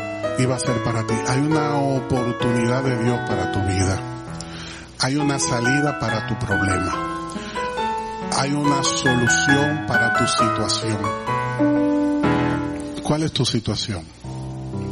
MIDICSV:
0, 0, Header, 1, 2, 480
1, 0, Start_track
1, 0, Key_signature, 4, "major"
1, 0, Tempo, 435098
1, 1693, Time_signature, 4, 2, 24, 8
1, 3154, Tempo, 469851
1, 5074, Tempo, 450113
1, 6034, Tempo, 429492
1, 10354, Tempo, 441176
1, 11794, Tempo, 471698
1, 14608, End_track
2, 0, Start_track
2, 0, Title_t, "Grand piano"
2, 0, Program_c, 0, 0
2, 0, Note_on_c, 0, 44, 69
2, 0, Note_on_c, 0, 76, 114
2, 225, Note_off_c, 0, 76, 0
2, 258, Note_off_c, 0, 44, 0
2, 258, Note_on_c, 0, 75, 105
2, 264, Note_on_c, 0, 59, 57
2, 269, Note_on_c, 0, 64, 62
2, 606, Note_off_c, 0, 59, 0
2, 609, Note_off_c, 0, 64, 0
2, 612, Note_on_c, 0, 71, 72
2, 618, Note_off_c, 0, 75, 0
2, 735, Note_on_c, 0, 73, 113
2, 736, Note_off_c, 0, 71, 0
2, 745, Note_on_c, 0, 45, 84
2, 1169, Note_off_c, 0, 73, 0
2, 1200, Note_on_c, 0, 69, 103
2, 1204, Note_off_c, 0, 45, 0
2, 1209, Note_on_c, 0, 61, 60
2, 1213, Note_on_c, 0, 66, 63
2, 1491, Note_off_c, 0, 69, 0
2, 1555, Note_off_c, 0, 61, 0
2, 1557, Note_off_c, 0, 66, 0
2, 1667, Note_on_c, 0, 70, 114
2, 1677, Note_on_c, 0, 46, 76
2, 2152, Note_off_c, 0, 46, 0
2, 2159, Note_on_c, 0, 61, 51
2, 2170, Note_on_c, 0, 64, 63
2, 2360, Note_off_c, 0, 70, 0
2, 2390, Note_on_c, 0, 73, 108
2, 2514, Note_off_c, 0, 61, 0
2, 2521, Note_off_c, 0, 64, 0
2, 2644, Note_on_c, 0, 71, 101
2, 2646, Note_off_c, 0, 73, 0
2, 2651, Note_on_c, 0, 47, 69
2, 2655, Note_on_c, 0, 59, 54
2, 2655, Note_on_c, 0, 64, 53
2, 2656, Note_on_c, 0, 56, 54
2, 3108, Note_off_c, 0, 56, 0
2, 3110, Note_off_c, 0, 59, 0
2, 3112, Note_off_c, 0, 64, 0
2, 3122, Note_off_c, 0, 47, 0
2, 3135, Note_on_c, 0, 63, 56
2, 3139, Note_on_c, 0, 47, 72
2, 3141, Note_on_c, 0, 59, 55
2, 3143, Note_on_c, 0, 57, 53
2, 3366, Note_on_c, 0, 66, 94
2, 3381, Note_off_c, 0, 71, 0
2, 3583, Note_off_c, 0, 57, 0
2, 3584, Note_off_c, 0, 59, 0
2, 3585, Note_off_c, 0, 63, 0
2, 3590, Note_off_c, 0, 66, 0
2, 3605, Note_on_c, 0, 66, 99
2, 3608, Note_off_c, 0, 47, 0
2, 3615, Note_on_c, 0, 64, 57
2, 3616, Note_on_c, 0, 59, 53
2, 3617, Note_on_c, 0, 52, 62
2, 3964, Note_off_c, 0, 52, 0
2, 4013, Note_off_c, 0, 64, 0
2, 4014, Note_off_c, 0, 59, 0
2, 4108, Note_off_c, 0, 66, 0
2, 4112, Note_on_c, 0, 64, 67
2, 4120, Note_on_c, 0, 47, 62
2, 4456, Note_off_c, 0, 47, 0
2, 4597, Note_on_c, 0, 40, 65
2, 4930, Note_off_c, 0, 40, 0
2, 5029, Note_off_c, 0, 64, 0
2, 5566, Note_on_c, 0, 80, 100
2, 5573, Note_on_c, 0, 52, 70
2, 5576, Note_on_c, 0, 68, 71
2, 5790, Note_off_c, 0, 68, 0
2, 5799, Note_on_c, 0, 83, 83
2, 5801, Note_off_c, 0, 80, 0
2, 5811, Note_on_c, 0, 71, 62
2, 5946, Note_off_c, 0, 52, 0
2, 6024, Note_off_c, 0, 71, 0
2, 6034, Note_off_c, 0, 83, 0
2, 6041, Note_on_c, 0, 90, 103
2, 6047, Note_on_c, 0, 51, 68
2, 6056, Note_on_c, 0, 78, 90
2, 6274, Note_off_c, 0, 78, 0
2, 6283, Note_off_c, 0, 90, 0
2, 6286, Note_on_c, 0, 88, 83
2, 6300, Note_on_c, 0, 76, 61
2, 6434, Note_off_c, 0, 51, 0
2, 6517, Note_off_c, 0, 76, 0
2, 6527, Note_off_c, 0, 88, 0
2, 6531, Note_on_c, 0, 92, 96
2, 6538, Note_on_c, 0, 47, 69
2, 6541, Note_on_c, 0, 80, 79
2, 6918, Note_off_c, 0, 47, 0
2, 6982, Note_off_c, 0, 80, 0
2, 7007, Note_on_c, 0, 90, 107
2, 7010, Note_off_c, 0, 92, 0
2, 7011, Note_on_c, 0, 51, 72
2, 7021, Note_on_c, 0, 78, 76
2, 7150, Note_off_c, 0, 90, 0
2, 7226, Note_on_c, 0, 88, 105
2, 7236, Note_off_c, 0, 78, 0
2, 7243, Note_on_c, 0, 76, 74
2, 7389, Note_off_c, 0, 51, 0
2, 7448, Note_off_c, 0, 88, 0
2, 7464, Note_off_c, 0, 76, 0
2, 7474, Note_on_c, 0, 84, 102
2, 7478, Note_on_c, 0, 52, 74
2, 7486, Note_on_c, 0, 72, 70
2, 7862, Note_off_c, 0, 52, 0
2, 7907, Note_off_c, 0, 84, 0
2, 7947, Note_on_c, 0, 56, 71
2, 8157, Note_off_c, 0, 72, 0
2, 8175, Note_on_c, 0, 83, 99
2, 8192, Note_on_c, 0, 71, 84
2, 8335, Note_off_c, 0, 56, 0
2, 8418, Note_off_c, 0, 71, 0
2, 8418, Note_on_c, 0, 81, 108
2, 8427, Note_off_c, 0, 83, 0
2, 8431, Note_on_c, 0, 57, 72
2, 8438, Note_on_c, 0, 69, 78
2, 8819, Note_off_c, 0, 57, 0
2, 8913, Note_on_c, 0, 54, 80
2, 9298, Note_off_c, 0, 54, 0
2, 9353, Note_off_c, 0, 69, 0
2, 9387, Note_off_c, 0, 81, 0
2, 9391, Note_on_c, 0, 83, 121
2, 9402, Note_on_c, 0, 52, 86
2, 9407, Note_on_c, 0, 71, 96
2, 9623, Note_on_c, 0, 85, 102
2, 9624, Note_off_c, 0, 71, 0
2, 9632, Note_off_c, 0, 83, 0
2, 9640, Note_on_c, 0, 73, 77
2, 9781, Note_off_c, 0, 52, 0
2, 9843, Note_off_c, 0, 85, 0
2, 9855, Note_on_c, 0, 92, 127
2, 9859, Note_off_c, 0, 73, 0
2, 9863, Note_on_c, 0, 40, 89
2, 9871, Note_on_c, 0, 80, 106
2, 10005, Note_off_c, 0, 92, 0
2, 10090, Note_on_c, 0, 90, 127
2, 10096, Note_off_c, 0, 80, 0
2, 10111, Note_on_c, 0, 78, 93
2, 10253, Note_off_c, 0, 40, 0
2, 10336, Note_on_c, 0, 92, 127
2, 10337, Note_off_c, 0, 78, 0
2, 10344, Note_off_c, 0, 90, 0
2, 10346, Note_on_c, 0, 44, 95
2, 10348, Note_on_c, 0, 80, 100
2, 10730, Note_off_c, 0, 44, 0
2, 10778, Note_off_c, 0, 92, 0
2, 10793, Note_off_c, 0, 80, 0
2, 10827, Note_on_c, 0, 56, 85
2, 10829, Note_on_c, 0, 90, 127
2, 10836, Note_on_c, 0, 78, 99
2, 11045, Note_off_c, 0, 90, 0
2, 11054, Note_on_c, 0, 88, 127
2, 11057, Note_off_c, 0, 78, 0
2, 11068, Note_on_c, 0, 76, 104
2, 11213, Note_off_c, 0, 56, 0
2, 11278, Note_off_c, 0, 88, 0
2, 11293, Note_off_c, 0, 76, 0
2, 11311, Note_on_c, 0, 87, 127
2, 11319, Note_on_c, 0, 45, 92
2, 11327, Note_on_c, 0, 75, 94
2, 11703, Note_off_c, 0, 45, 0
2, 11788, Note_on_c, 0, 57, 89
2, 11991, Note_off_c, 0, 75, 0
2, 12010, Note_on_c, 0, 85, 118
2, 12025, Note_off_c, 0, 87, 0
2, 12026, Note_on_c, 0, 73, 90
2, 12155, Note_off_c, 0, 85, 0
2, 12163, Note_off_c, 0, 57, 0
2, 12242, Note_on_c, 0, 83, 107
2, 12244, Note_off_c, 0, 73, 0
2, 12251, Note_on_c, 0, 47, 85
2, 12252, Note_on_c, 0, 71, 85
2, 12641, Note_off_c, 0, 47, 0
2, 12743, Note_on_c, 0, 59, 79
2, 13142, Note_off_c, 0, 59, 0
2, 13197, Note_off_c, 0, 71, 0
2, 13222, Note_on_c, 0, 40, 110
2, 13222, Note_on_c, 0, 47, 92
2, 13227, Note_on_c, 0, 56, 87
2, 13228, Note_on_c, 0, 59, 90
2, 13228, Note_on_c, 0, 88, 74
2, 13231, Note_on_c, 0, 64, 87
2, 13232, Note_off_c, 0, 83, 0
2, 13236, Note_on_c, 0, 68, 83
2, 13503, Note_off_c, 0, 40, 0
2, 13503, Note_off_c, 0, 47, 0
2, 13505, Note_off_c, 0, 56, 0
2, 13505, Note_off_c, 0, 59, 0
2, 13505, Note_off_c, 0, 88, 0
2, 13507, Note_off_c, 0, 64, 0
2, 13510, Note_off_c, 0, 68, 0
2, 14608, End_track
0, 0, End_of_file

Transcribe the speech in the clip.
iba a ser para ti. Hay una oportunidad de Dios para tu vida. Hay una salida para tu problema hay una solución para tu situación. ¿Cuál es tu situación?